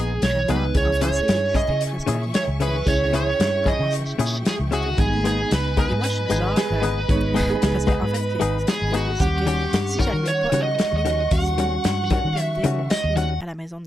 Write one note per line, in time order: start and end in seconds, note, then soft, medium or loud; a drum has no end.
0.00 0.20 A#1 medium
0.00 0.12 G#3 medium
0.00 0.45 G#3 medium
0.00 0.12 B3 medium
0.00 0.45 B3 medium
0.00 0.13 D#4 medium
0.00 0.45 D#4 medium
0.00 0.13 G#4 medium
0.00 0.27 G#4 medium
0.22 0.46 B1 medium
0.22 0.50 C#5 medium
0.22 snare loud
0.22 closed hi-hat medium
0.48 0.73 C#2 medium
0.48 0.75 G#3 soft
0.48 0.65 G#3 medium
0.48 0.75 B3 soft
0.48 0.65 B3 medium
0.48 0.75 D#4 soft
0.48 0.65 D#4 medium
0.48 0.66 G#4 medium
0.48 0.74 B4 medium
0.48 closed hi-hat medium
0.75 1.21 C#2 medium
0.75 2.83 C#4 soft
0.75 2.83 E4 medium
0.75 2.83 G#4 medium
0.75 1.01 C#5 medium
0.75 4.95 E5 medium
0.75 2.85 G#5 medium
0.75 4.95 C#6 medium
0.75 kick loud
0.75 closed hi-hat medium
1.01 1.18 C#3 medium
1.01 1.18 C#4 medium
1.01 1.18 E4 medium
1.01 1.19 G#4 medium
1.01 1.56 C#5 medium
1.01 closed hi-hat medium
1.28 1.63 G2 medium
1.28 snare loud
1.28 closed hi-hat medium
1.54 1.70 C#3 medium
1.54 1.71 C#4 medium
1.54 1.71 E4 medium
1.54 1.71 G#4 medium
1.54 1.80 D#5 medium
1.54 kick medium
1.54 closed hi-hat medium
1.68 2.02 C#3 medium
1.81 closed hi-hat medium
2.07 2.31 A#2 medium
2.07 2.23 C#3 medium
2.07 2.23 C#4 loud
2.07 2.24 E4 loud
2.07 2.24 G#4 loud
2.07 closed hi-hat medium
2.34 2.42 C#5 medium
2.34 snare loud
2.34 closed hi-hat medium
2.47 2.81 C#2 medium
2.60 2.76 C#3 medium
2.60 2.77 C#4 medium
2.60 2.77 E4 medium
2.60 2.77 G#4 medium
2.60 2.88 B4 medium
2.60 closed hi-hat medium
2.86 3.32 C#2 medium
2.86 4.94 C#4 medium
2.86 4.94 E4 medium
2.86 4.94 G#4 medium
2.86 3.14 C#5 medium
2.86 4.96 G5 medium
2.86 kick loud
2.86 closed hi-hat medium
3.13 3.29 C#3 medium
3.13 3.29 C#4 medium
3.13 3.30 E4 medium
3.13 3.30 G#4 medium
3.13 3.69 C#5 medium
3.13 closed hi-hat medium
3.40 3.74 G2 medium
3.40 snare loud
3.40 closed hi-hat medium
3.65 3.82 C#3 medium
3.65 3.82 C#4 medium
3.65 3.82 E4 medium
3.65 3.83 G#4 medium
3.65 3.92 D#5 medium
3.65 kick medium
3.65 closed hi-hat medium
3.79 4.13 C#3 medium
3.93 closed hi-hat medium
4.19 4.42 A#2 loud
4.19 4.35 C#3 loud
4.19 4.35 C#4 medium
4.19 4.35 E4 medium
4.19 4.36 G#4 loud
4.19 closed hi-hat medium
4.45 4.54 G#4 medium
4.45 snare loud
4.45 closed hi-hat medium
4.59 4.93 C#2 medium
4.71 4.87 C#3 medium
4.71 4.88 C#4 medium
4.71 4.88 E4 medium
4.71 5.00 F#4 medium
4.71 4.88 G#4 medium
4.71 closed hi-hat medium
4.97 5.44 G#1 loud
4.97 7.05 G#3 medium
4.97 7.05 B3 medium
4.97 7.06 D#4 medium
4.97 5.26 G#4 medium
4.97 9.17 D#5 medium
4.97 7.08 G#5 medium
4.97 9.17 B5 medium
4.97 kick loud
4.97 closed hi-hat medium
5.24 5.40 G#3 medium
5.24 5.41 B3 medium
5.24 5.41 D#4 medium
5.24 5.42 G#4 medium
5.24 5.50 G#4 medium
5.24 closed hi-hat medium
5.51 5.86 C#2 loud
5.51 5.79 B4 medium
5.51 snare loud
5.51 closed hi-hat medium
5.77 5.93 G#3 medium
5.77 5.94 B3 medium
5.77 5.94 D#4 medium
5.77 5.94 G#4 medium
5.77 8.78 B4 medium
5.77 kick medium
5.77 closed hi-hat medium
5.91 6.25 G#2 medium
6.04 closed hi-hat medium
6.30 6.53 G#1 medium
6.30 6.46 G#3 medium
6.30 6.46 B3 medium
6.30 6.47 D#4 medium
6.30 6.47 G#4 medium
6.30 closed hi-hat medium
6.56 6.83 G#4 medium
6.56 snare loud
6.56 closed hi-hat medium
6.70 7.04 G#1 medium
6.82 6.98 G#3 medium
6.82 6.99 B3 medium
6.82 6.99 D#4 medium
6.82 6.99 G#4 medium
6.82 7.09 B4 medium
6.82 closed hi-hat medium
7.08 7.55 G#1 medium
7.08 9.16 G#3 medium
7.08 9.16 B3 medium
7.08 9.17 D#4 medium
7.08 7.36 C#5 medium
7.08 kick loud
7.08 closed hi-hat medium
7.34 7.51 G#3 medium
7.34 7.51 B3 medium
7.34 7.52 D#4 medium
7.34 7.52 G#4 medium
7.34 7.49 B4 medium
7.34 closed hi-hat medium
7.50 7.62 G#4 medium
7.62 7.97 C#2 loud
7.62 8.14 G#4 medium
7.62 snare loud
7.62 closed hi-hat medium
7.87 8.04 G#3 medium
7.87 8.04 B3 medium
7.87 8.05 D#4 loud
7.87 8.05 G#4 loud
7.87 kick medium
7.87 closed hi-hat medium
8.02 8.36 G#2 medium
8.14 closed hi-hat medium
8.40 8.64 G#1 medium
8.40 8.57 G#3 medium
8.40 8.57 B3 loud
8.40 8.57 D#4 loud
8.40 8.58 G#4 loud
8.40 closed hi-hat medium
8.67 8.96 G#4 medium
8.67 snare loud
8.67 closed hi-hat medium
8.82 9.16 G#1 medium
8.93 9.09 G#3 medium
8.93 9.10 B3 medium
8.93 9.10 D#4 medium
8.93 9.21 F#4 medium
8.93 9.10 G#4 medium
8.93 closed hi-hat medium
9.20 9.66 D#2 medium
9.20 11.28 G3 medium
9.20 11.28 C#4 medium
9.20 9.45 G4 medium
9.20 13.39 F#5 medium
9.20 11.28 F#5 medium
9.20 13.39 C#6 medium
9.20 kick loud
9.20 closed hi-hat medium
9.46 9.63 D#3 medium
9.46 9.63 G3 medium
9.46 9.63 C#4 medium
9.46 9.64 F#4 medium
9.46 9.99 G4 medium
9.46 closed hi-hat medium
9.73 10.08 G2 loud
9.73 snare loud
9.73 closed hi-hat medium
9.99 10.15 D#3 medium
9.99 10.16 G3 medium
9.99 10.16 C#4 medium
9.99 10.16 F#4 medium
9.99 10.27 A#4 medium
9.99 kick medium
9.99 closed hi-hat medium
10.13 10.47 D#3 medium
10.26 10.62 C#5 medium
10.26 closed hi-hat medium
10.52 10.75 C#3 medium
10.52 10.68 D#3 medium
10.52 10.69 G3 medium
10.52 10.69 C#4 medium
10.52 10.69 F#4 medium
10.52 closed hi-hat medium
10.62 10.95 D#5 medium
10.79 snare loud
10.79 closed hi-hat medium
10.93 11.27 D#2 medium
10.93 11.29 D#5 medium
11.05 11.21 D#3 medium
11.05 11.22 G3 medium
11.05 11.22 C#4 medium
11.05 11.22 F#4 medium
11.05 closed hi-hat medium
11.31 11.77 D#2 loud
11.31 13.39 G3 medium
11.31 13.39 C#4 medium
11.31 13.39 F#4 medium
11.31 12.40 F#5 loud
11.31 kick loud
11.31 closed hi-hat medium
11.58 11.74 D#3 medium
11.58 11.74 G3 medium
11.58 11.75 C#4 medium
11.58 11.75 F#4 medium
11.58 closed hi-hat medium
11.84 12.19 G2 loud
11.84 snare loud
11.84 closed hi-hat medium
12.10 12.27 D#3 medium
12.10 12.27 G3 medium
12.10 12.28 C#4 medium
12.10 12.28 F#4 loud
12.10 kick medium
12.10 closed hi-hat medium
12.24 12.58 D#3 medium
12.37 12.90 E5 loud
12.37 closed hi-hat medium
12.64 12.87 C#3 loud
12.64 12.80 D#3 loud
12.64 12.80 G3 medium
12.64 12.80 C#4 loud
12.64 12.81 F#4 loud
12.64 closed hi-hat medium
12.90 13.16 D#5 medium
12.90 snare loud
12.90 closed hi-hat medium
13.04 13.38 D#2 medium
13.16 13.32 D#3 medium
13.16 13.33 G3 medium
13.16 13.33 C#4 medium
13.16 13.33 F#4 medium
13.16 13.41 F#5 loud
13.16 closed hi-hat medium